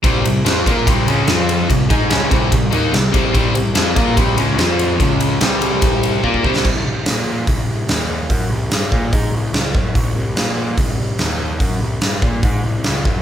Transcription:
<<
  \new Staff \with { instrumentName = "Overdriven electric guitar" } { \clef bass \time 4/4 \key f \mixolydian \tempo 4 = 145 <c g c'>8 <c g>8 <f c' f'>8 <bes f' bes'>8 <c g c'>8 <des aes des'>8 <f c' f'>4 | <c g>8 <aes ees' aes'>8 <des aes des'>8 <c g c'>8 <c g>8 <ees bes ees'>8 <c g>8 <c g c'>8 | <c g c'>8 <c g>8 <f c' f'>8 <bes f' bes'>8 <c g c'>8 <des aes des'>8 <f c' f'>4 | <des aes des'>4 <c g c'>2 <bes f' bes'>8 <c g c'>8 |
r1 | r1 | r1 | r1 | }
  \new Staff \with { instrumentName = "Overdriven electric guitar" } { \clef bass \time 4/4 \key f \mixolydian <c g c'>8 <c g>8 <f c' f'>8 <bes f' bes'>8 <c g c'>8 <des aes des'>8 <f c' f'>4 | <c g>8 <aes ees' aes'>8 <des aes des'>8 <c g c'>8 <c g>8 <ees bes ees'>8 <c g>8 <c g c'>8 | <c g c'>8 <c g>8 <f c' f'>8 <bes f' bes'>8 <c g c'>8 <des aes des'>8 <f c' f'>4 | <des aes des'>4 <c g c'>2 <bes f' bes'>8 <c g c'>8 |
r1 | r1 | r1 | r1 | }
  \new Staff \with { instrumentName = "Picked electric bass" } { \clef bass \time 4/4 \key f \mixolydian c,8 c,8 f,8 bes,8 c,8 des,8 f,4 | c,8 aes,8 des,8 c,8 c,8 ees,8 c,8 c,8 | c,8 c,8 f,8 bes,8 c,8 des,8 f,4 | des,4 c,2 bes,8 c,8 |
c,8 c,8 bes,4 c,8 c,8 ees,4 | fis,8 c,8 g,8 bes,8 aes,8 c,8 des,8 fis,8 | c,8 c,8 bes,4 c,8 c,8 ees,4 | fis,8 c,8 g,8 bes,8 aes,8 c,8 des,8 fis,8 | }
  \new DrumStaff \with { instrumentName = "Drums" } \drummode { \time 4/4 <bd cymr>8 cymr8 <cymr sn>8 <bd cymr>8 <bd cymr>8 cymr8 <cymr sn>8 cymr8 | <bd cymr>8 <bd cymr>8 <cymr sn>8 <bd cymr>8 <bd cymr>8 cymr8 <cymr sn>8 <bd cymr>8 | <bd cymr>8 cymr8 <cymr sn>8 <bd cymr>8 <bd cymr>8 cymr8 <cymr sn>8 cymr8 | <bd cymr>8 cymr8 <cymr sn>8 cymr8 <bd cymr>8 cymr8 bd16 bd16 bd16 sn16 |
<cymc bd>4 <hho sn>4 <hho bd>4 <hho sn>4 | <hho bd>4 <hho sn>8 bd8 <hho bd>4 <hho sn>8 bd8 | <hho bd>4 <hho sn>4 <hho bd>4 <hho sn>4 | <hho bd>4 <hho sn>8 bd8 <hho bd>4 <hho sn>8 bd8 | }
>>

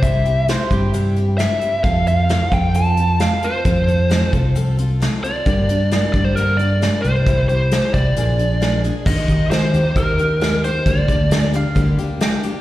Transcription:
<<
  \new Staff \with { instrumentName = "Mandolin" } { \time 4/4 \key f \major \tempo 4 = 133 r4 c''8 g'4~ g'16 r4 r16 | r1 | r1 | r1 |
r1 | \key ees \lydian r1 | r4. f''4. g''8 r8 | }
  \new Staff \with { instrumentName = "Lead electric guitar" } { \time 4/4 \key f \major e''4 r2 e''4 | f''8 f''4 g''8 a''4 f''8 c''8~ | c''4. r2 d''8~ | d''4. d''16 c''16 bes'8 d''4 c''8~ |
c''8 c''4 d''2 r8 | \key ees \lydian ees''4 c''4 bes'4. c''8 | d''4. r2 r8 | }
  \new Staff \with { instrumentName = "Steel-string acoustic guitar" } { \time 4/4 \key f \major <c g c' e' g'>8 <c' e' g'>8 <g c' e' g'>8 <c' e' g'>8 <c g c' e' g'>8 <c' e' g'>8 <g c' e' g'>8 <c' e' g'>8 | <f c' f' a'>8 <c' f' a'>8 <f c' f' a'>8 <c' f' a'>8 <f c' f' a'>8 <c' f' a'>8 <f c' f' a'>8 <c' f' a'>8 | <f c' f' a'>8 <c' f' a'>8 <f c' f' a'>8 <c' f' a'>8 <f c' f' a'>8 <c' f' a'>8 <f c' f' a'>8 <c' f' a'>8 | <g, d g bes d' g'>8 <g bes d' g'>8 <g bes d' g'>8 <g bes d' g'>8 <g, d g bes d' g'>8 <g bes d' g'>8 <g bes d' g'>8 <c' e' g'>8 |
<c g c' e' g'>8 <c' e' g'>8 <g c' e' g'>8 <c' e' g'>8 <bes, d f bes d' aes'>8 <f bes d' aes'>8 <f bes d' aes'>8 <f bes d' aes'>8 | \key ees \lydian <ees g bes ees' g'>8 <bes ees' g'>8 <g bes ees' g'>8 <bes ees' g'>8 <ees g bes ees' g'>8 <bes ees' g'>8 <g bes ees' g'>8 <bes ees' g'>8 | <d g bes d' g'>8 <bes d' g'>8 <g bes d' g'>8 <bes d' g'>8 <d g bes d' g'>8 <bes d' g'>8 <g bes d' g'>8 <bes d' g'>8 | }
  \new Staff \with { instrumentName = "Fingered electric bass" } { \clef bass \time 4/4 \key f \major c,4. g,2 r8 | f,4. f,2 r8 | f,4. c,2 r8 | g,4. g,2 c,8~ |
c,4. c,8 bes,,2 | \key ees \lydian ees,8 ees4 ees,8 ees,2 | d,8 d,4. d,8 r4. | }
  \new DrumStaff \with { instrumentName = "Drums" } \drummode { \time 4/4 <hh bd>8 hh8 <hh sn>8 <hh bd>8 hh8 hh8 <hh sn>8 hh8 | <hh bd>8 hh8 <hh sn>8 <hh bd>8 hh8 hh8 <hh sn>8 hh8 | <hh bd>8 hh8 <hh sn>8 <hh bd>8 hh8 hh8 <hh sn>8 hh8 | <hh bd>8 hh8 <hh sn>8 <hh bd>8 hh8 hh8 <hh sn>8 hh8 |
<hh bd>8 hh8 <hh sn>8 <hh bd>8 hh8 hh8 <hh sn>8 hh8 | <cymc bd>8 <hh bd>8 <hh sn>8 hh8 <hh bd>8 hh8 <hh sn>8 hh8 | <hh bd>8 <hh bd>8 <hh sn>8 hh8 <hh bd>8 hh8 <hh sn>8 hh8 | }
>>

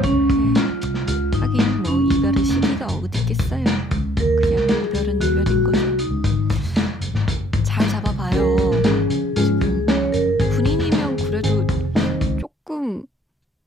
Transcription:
<<
  \new Staff \with { instrumentName = "Vibraphone" } { \time 4/4 \key des \major \tempo 4 = 116 des'4 f'4 f'8 ees'4 des'8~ | des'4 r2. | bes'4 aes'4 ges'8 ges'4 ees'8~ | ees'8 r2. r8 |
bes'4 aes'4 f'8 aes'8 des''8 bes'8 | aes'2 r2 | }
  \new Staff \with { instrumentName = "Reed electric piano" } { \time 4/4 \key des \major des''16 r2. r8. | r1 | r1 | r1 |
<f des' ges' aes'>4 <fes f des' aes'>4 <f des' aes'>4 <f des' aes'>4 | <ees c' aes'>4 <ees bes c' aes'>4 <ees c' aes'>4 <ees ces' c' ees'>4 | }
  \new Staff \with { instrumentName = "Fingered electric bass" } { \clef bass \time 4/4 \key des \major des,8. bes,,16 r8 c,8 des,8 aes,,4 f,,8 | ges,,8. f,,16 r8 ges,,8 bes,,8 f,,4 des,8 | ees,8. c,16 r8 des,8 ees,8 bes,,8 c,8. des,16 | aes,,8. f,,8 r16 ges,,16 aes,,16 ges,,8 aes,,4 c,8 |
des,8. bes,,16 aes,,8 des8 aes,8 des,4 ges,,8 | aes,,8. f,,16 r8 ges,,8 aes,,8 f,,4 des,8 | }
  \new DrumStaff \with { instrumentName = "Drums" } \drummode { \time 4/4 <hh bd>8 <hh bd>8 <hh sn>8 hh16 sn16 hh8 <hh bd>8 <hh sn>8 hh8 | <hh bd>8 <hh bd>16 sn16 <hh sn>8 hh8 hh8 <hh bd>8 <hh sn>8 <hh bd>8 | <hh bd>8 <hh bd>16 sn16 <hh sn>8 hh8 hh8 <hh bd>8 <hh sn>8 hh8 | <hh bd>8 <hh bd>8 <hh sn>8 hh16 sn16 <hh bd>8 <hh bd>8 <hh sn>8 <hh bd>8 |
<hh bd>8 <hh bd>16 sn16 <hh sn>8 hh8 hh8 <hh bd>8 <hh sn>8 hh8 | <hh bd>8 <hh bd>16 sn16 <hh sn>8 hh8 hh8 <hh bd>8 <hh sn>8 <hh bd>8 | }
>>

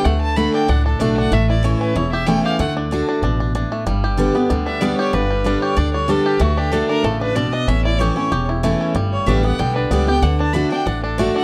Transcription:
<<
  \new Staff \with { instrumentName = "Fiddle" } { \time 4/4 \key d \major \tempo 4 = 189 fis''8 a''8 b''8 g''8 fis''8 a'8 d''8 fis''8 | e''8 d''8 cis''8 b'8 cis''8 e''8 g''8 f''8 | fis''8 r2. r8 | r2 r8 e''8 d''8 cis''8 |
b'4. cis''8 d''8 cis''8 a'8 g'8 | fis'8 g'8 a'8 bes'8 a'8 b'8 d''8 ees''8 | e''8 d''8 cis''8 cis''4 r4. | r8 cis''8 e''8 fis''8 g''8 b'8 d''8 g''8 |
fis''8 a''8 b''8 g''8 fis''8 a'8 d''8 fis''8 | }
  \new Staff \with { instrumentName = "Five-string banjo" } { \time 4/4 \key d \major a4 a8 d'8 d'8 d'8 a8 d'8 | a8 e'8 a8 cis'8 e'8 g'8 a8 g'8 | a8 d'8 d'8 d'8 d'8 d'8 d'8 a8 | g8 g'8 d'8 b8 g8 d'8 b8 g'8 |
d'8 g8 d'8 g'8 d'8 g8 d'8 g'8 | a8 d'8 d'8 d'8 a8 d'8 d'8 d'8 | cis'8 e'8 g'8 cis'8 g'8 e'8 a8 cis'8 | g4 d'8 b8 g8 d'8 b8 g'8 |
d'8 d'8 d'8 d'8 d'8 d'8 a8 d'8 | }
  \new Staff \with { instrumentName = "Steel-string acoustic guitar" } { \time 4/4 \key d \major << { r4 <d a d' fis'>4 r4 <d a d' fis'>4 | r4 <e a cis' e'>4 r4 <e a cis' e'>4 | r4 <d a d' fis'>4 r2 | r4 <d g b g'>8 <b g'>8 r4 <d g b g'>4 |
r4 <d g b g'>4 r4 <d g b g'>4 | r4 <d a d' fis'>4 r2 | r4 <e a cis' e'>8 <cis' e'>8 r4 <e a cis' e'>4 | r4 <d g b g'>8 <b g'>8 r4 <d g b g'>8 <b g'>8 |
r4 <d a d' fis'>8 <d' fis'>8 r4 <d a d' fis'>4 | } \\ { d2 a,2 | a,2 e,2 | d2 b,4 a,4 | g,2 d2 |
g,2 d2 | d2 cis4 b,4 | a,2 e,2 | g,2 d2 |
d2 a,2 | } >> }
  \new Staff \with { instrumentName = "Upright bass" } { \clef bass \time 4/4 \key d \major d,2 cis,4 b,,4 | a,,2 e,,2 | d,2 a,,2 | g,,2 d,2 |
g,,2 d,2 | d,2 a,,2 | a,,2 e,,2 | g,,4 a,,4 b,,4 cis,4 |
d,2 a,,2 | }
>>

